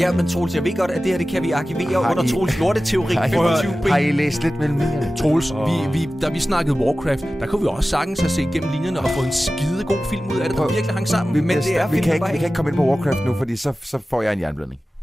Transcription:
Already playing: E3 A#3
0.11 F2
0.53 A3
0.95 A3 C4
1.34 C3
1.75 A3 C4
2.15 A3
2.58 A2
3.01 A3
3.44 A3 F4
3.88 F3
4.34 A#2
4.79 G3 F4
5.29 C3
5.78 G3
6.26 G3 E4
6.75 C4
7.22 G3 E4
7.71 G3
8.18 F2 C5
8.62 C3 D5
9.05 F4 E5
9.47 C3 D5
9.90 A#2 C5
10.30 C3 A#4
10.68 A2 C5
11.10 F3 D5
11.50 F4 C5
11.92 F3
12.34 E3
12.73 F3
13.12 G2 D5

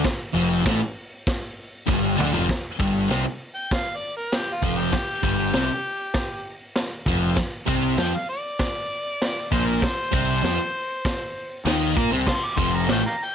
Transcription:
0.04 kick, snare, open hi-hat
0.34 F1 F2 F3
0.65 A1 A2 A3, kick, snare, open hi-hat
1.27 kick, snare, open hi-hat
1.86 G1 G2 G3, kick, snare
2.16 D2 D3 D4, mid tom
2.32 F1 F2 F3, floor tom
2.49 kick, snare, open hi-hat
2.79 G1 G2 G3, kick
3.08 C2 C3 C4, snare, open hi-hat
3.55 G5
3.71 F5, kick, snare, open hi-hat
3.96 D5
4.17 A#4
4.32 G4, snare, open hi-hat
4.54 F4
4.62 F1 F2 F3, kick
4.77 G4
4.92 kick, snare, open hi-hat
5.23 G1 G2 G3, kick
5.53 C2 C3 C4, snare, open hi-hat
6.14 kick, snare, open hi-hat
6.75 snare, open hi-hat
7.06 F1 F2 F3, kick
7.36 kick, snare, open hi-hat
7.66 C2 C3 C4, kick
7.97 F2 F3 F4 G5, snare, open hi-hat
8.15 F5
8.29 D5
8.59 kick, snare, open hi-hat
9.21 snare, open hi-hat
9.51 A#1 A#2 A#3 C5, kick
9.67 A#4
9.82 C5, kick, snare, open hi-hat
10.12 C2 C3 C4, kick
10.43 F2 F3 F4, snare, open hi-hat
11.05 kick, snare, open hi-hat
11.65 D#2 D#3 D#4, snare, open hi-hat
11.96 A#2 A#3 A#4, kick
12.11 C2 C3 C4
12.27 F5 A5 C6, kick, snare, crash
12.45 D6
12.57 F1 F2 F3 C6, kick
12.75 A#5
12.87 A1 A2 A3, snare, open hi-hat
12.92 G5
13.06 F5 G5 A#5
13.24 G5

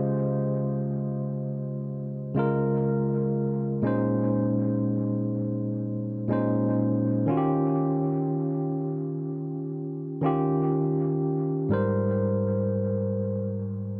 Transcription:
Already playing: C#3 G#3 F4 G4 C5 D#5
2.35 C#3 G#3 F4
2.39 A#4
3.82 A#2 G#3 C#4 D#4
3.87 C5
6.28 A#2 G#3 C#4 D#4
6.33 C5
7.26 D#3 C#4 F4
7.31 F#4
7.37 G4
10.21 D#3 C#4 F4
10.26 G4
11.69 G#2 G3 A#4
11.73 C5

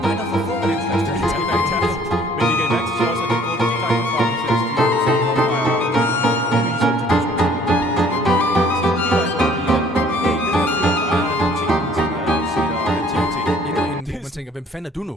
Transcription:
0.03 G2 E4 A#4 G#5
0.19 G5
0.33 G2 E4 A#4
0.49 F5
0.62 G2 E4 A#4 G5
0.78 G#5
0.92 G2 E4 A#4
1.08 A#5
1.22 F2 F4 G#4 C6
1.52 F2 F4 G#4
1.81 F2 F4 G#4
2.11 F2 F4 G#4
2.40 A#2 F4 A#4 D#6
2.70 A#2 F4 A#4 C#6
2.99 A#2 F4 A#4 C6
3.15 C#6
3.30 A#2 F4 A#4
3.45 D#6
3.59 A#2 F4 A#4 C#6
3.75 C6
3.89 A#2 F4 A#4
4.05 C#6
4.19 A#2 F4 A#4 A#5
4.48 A#2 F4 A#4 C6
4.77 C3 D#4 A4 C6
4.92 A#5
5.07 C3 D#4 A4
5.22 A5
5.36 C3 D#4 A4 C6
5.51 C#6
5.65 C3 D#4 A4
5.80 D#6
5.93 A#2 C#4 A#4 F6
6.23 A#2 C#4 A#4
6.52 A#2 C#4 A#4
6.81 A#2 C#4 A#4
7.09 F2 D4 G#4 C6
7.38 F2 D4 G#4 A#5
7.67 F2 D4 G#4 G#5
7.82 A#5
7.97 F2 D4 G#4
8.12 C6
8.25 F2 B3 G4 B5
8.40 D6
8.55 F2 B3 G4
8.70 D#6
8.82 F2 B3 G4 D6
8.97 F6
9.11 F2 B3 G4
9.26 G6
9.39 D#2 C4 G4 D#6
9.67 D#2 C4 G4 D6
9.95 D#2 C4 G4 C6
10.10 D6
10.24 D#2 C4 G4
10.40 D#6
10.53 F2 D4 G#4 D6
10.67 F6
10.82 F2 D4 G#4
10.97 D#6
11.11 F2 D4 G#4 D6
11.25 C6
11.39 F2 D4 G#4
11.55 D6
11.68 D#2 D#4 G4 C6
11.97 D#2 D#4 G4 A#5
12.27 D#2 D#4 G4 G#5
12.42 A#5
12.56 D#2 D#4 G4
12.73 C6
12.86 F2 D4 G#4 A#5
13.02 G#5
13.16 F2 D4 G#4 C6
13.46 F2 D4 G#4 A#5
13.76 F2 D4 G#4 G#5

